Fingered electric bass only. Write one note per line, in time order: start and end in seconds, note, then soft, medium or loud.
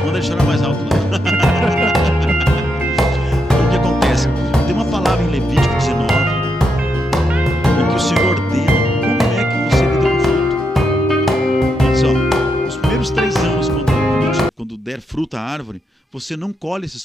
0.00 0.38 G2 medium
0.40 0.90 G#2 medium
0.91 1.42 G2 medium
1.43 1.93 F2 medium
1.95 2.45 D#2 medium
2.47 2.97 D2 medium
2.98 3.49 C2 medium
3.50 4.00 A#1 medium
4.02 4.52 C2 medium
4.54 5.04 D2 medium
5.05 5.55 A#1 loud
5.57 6.08 F1 medium
6.08 6.59 G#1 medium
6.61 7.11 C2 medium
7.12 7.63 D#2 medium
7.64 8.15 F2 medium
8.16 8.67 G2 medium
8.68 9.19 G#2 medium
9.20 9.70 A#2 loud
9.72 10.48 C2 medium
10.76 11.52 G2 medium
11.80 12.56 C2 medium
12.84 13.28 C2 medium
13.36 13.80 A#1 medium
13.88 14.49 G#1 medium